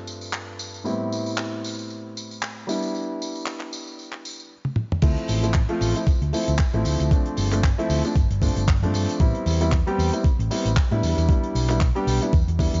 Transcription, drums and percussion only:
0.07 tambourine medium
0.21 tambourine soft
0.33 clap loud
0.59 tambourine medium
0.74 tambourine soft
0.86 tambourine soft
1.12 tambourine medium
1.26 tambourine soft
1.38 clap loud
1.38 tambourine soft
1.64 tambourine medium
1.79 tambourine soft
1.90 tambourine soft
2.17 tambourine medium
2.31 tambourine soft
2.42 clap loud
2.42 tambourine soft
2.69 tambourine medium
2.82 tambourine soft
2.95 tambourine soft
3.22 tambourine medium
3.35 tambourine soft
3.46 clap loud
3.46 tambourine soft
3.60 clap soft
3.73 tambourine medium
3.87 tambourine soft
3.99 tambourine soft
4.12 clap soft
4.25 tambourine medium
4.40 tambourine soft
4.65 high tom soft
4.76 mid tom medium
4.92 mid tom medium
5.02 kick loud
5.02 closed hi-hat medium
5.02 crash loud
5.02 tambourine soft
5.17 closed hi-hat soft
5.28 open hi-hat loud
5.28 tambourine medium
5.44 closed hi-hat medium
5.44 tambourine soft
5.54 kick loud
5.54 clap loud
5.54 closed hi-hat medium
5.54 tambourine soft
5.69 closed hi-hat soft
5.81 open hi-hat loud
5.81 tambourine medium
5.96 closed hi-hat medium
5.96 tambourine soft
6.06 kick loud
6.06 closed hi-hat medium
6.06 tambourine soft
6.22 closed hi-hat soft
6.33 open hi-hat loud
6.33 tambourine medium
6.48 closed hi-hat medium
6.48 tambourine soft
6.58 kick loud
6.58 clap loud
6.58 closed hi-hat medium
6.58 tambourine soft
6.73 closed hi-hat soft
6.85 open hi-hat loud
6.85 tambourine medium
7.00 closed hi-hat medium
7.00 tambourine soft
7.11 kick loud
7.11 closed hi-hat medium
7.26 closed hi-hat soft
7.37 open hi-hat loud
7.37 tambourine medium
7.52 clap soft
7.52 closed hi-hat medium
7.52 tambourine soft
7.63 kick loud
7.63 clap loud
7.63 closed hi-hat medium
7.79 closed hi-hat soft
7.90 open hi-hat loud
7.90 tambourine medium
8.05 closed hi-hat medium
8.05 tambourine soft
8.16 kick loud
8.16 closed hi-hat medium
8.16 tambourine soft
8.31 closed hi-hat soft
8.42 kick medium
8.42 open hi-hat loud
8.42 tambourine medium
8.57 closed hi-hat medium
8.57 tambourine soft
8.68 kick loud
8.68 clap loud
8.68 closed hi-hat medium
8.83 closed hi-hat soft
8.94 open hi-hat loud
8.94 tambourine medium
9.09 closed hi-hat medium
9.09 tambourine soft
9.20 kick loud
9.20 closed hi-hat medium
9.20 tambourine soft
9.35 closed hi-hat soft
9.46 open hi-hat loud
9.46 tambourine medium
9.61 closed hi-hat medium
9.61 tambourine soft
9.72 kick loud
9.72 clap loud
9.72 closed hi-hat medium
9.87 closed hi-hat soft
9.99 open hi-hat loud
9.99 tambourine medium
10.13 closed hi-hat medium
10.13 tambourine soft
10.24 kick loud
10.24 closed hi-hat medium
10.24 tambourine soft
10.40 closed hi-hat soft
10.51 open hi-hat loud
10.51 tambourine medium
10.66 closed hi-hat medium
10.66 tambourine soft
10.77 kick loud
10.77 clap loud
10.77 closed hi-hat medium
10.91 closed hi-hat soft
11.03 open hi-hat loud
11.03 tambourine medium
11.18 closed hi-hat medium
11.18 tambourine soft
11.29 kick loud
11.29 closed hi-hat medium
11.29 tambourine soft
11.44 closed hi-hat soft
11.55 open hi-hat loud
11.55 tambourine medium
11.69 clap soft
11.69 closed hi-hat medium
11.69 tambourine soft
11.81 kick loud
11.81 clap loud
11.81 closed hi-hat medium
11.96 closed hi-hat soft
12.07 open hi-hat loud
12.07 tambourine medium
12.22 closed hi-hat medium
12.22 tambourine soft
12.33 kick loud
12.33 closed hi-hat medium
12.33 tambourine soft
12.48 closed hi-hat soft
12.59 kick medium
12.59 open hi-hat loud
12.59 tambourine medium
12.74 closed hi-hat medium
12.74 tambourine soft

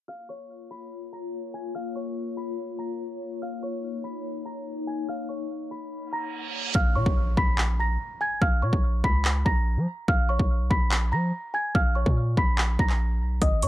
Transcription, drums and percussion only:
6.75 kick loud
7.06 kick medium
7.37 kick loud
7.58 clap loud
8.42 kick loud
8.73 kick medium
9.04 kick loud
9.25 clap loud
9.46 kick loud
10.08 kick loud
10.39 kick medium
10.71 kick loud
10.91 clap loud
11.75 kick loud
12.06 kick medium
12.37 kick loud
12.58 clap loud
12.79 kick loud
12.90 clap medium
13.42 kick loud
13.42 closed hi-hat medium
13.62 closed hi-hat loud

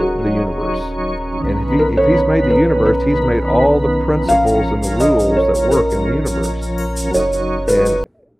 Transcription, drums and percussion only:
4.29 shaker medium
4.47 shaker soft
4.83 shaker medium
5.00 shaker medium
5.19 shaker soft
5.55 shaker medium
5.72 shaker medium
5.90 shaker soft
6.26 shaker medium
6.43 shaker medium
6.62 shaker soft
6.78 triangle medium
6.97 shaker medium
7.14 shaker medium
7.33 shaker soft
7.69 shaker medium
7.86 shaker medium

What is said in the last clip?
the universe. And if, he, if he's made the universe, he's made all the principles and the rules that work in the universe. And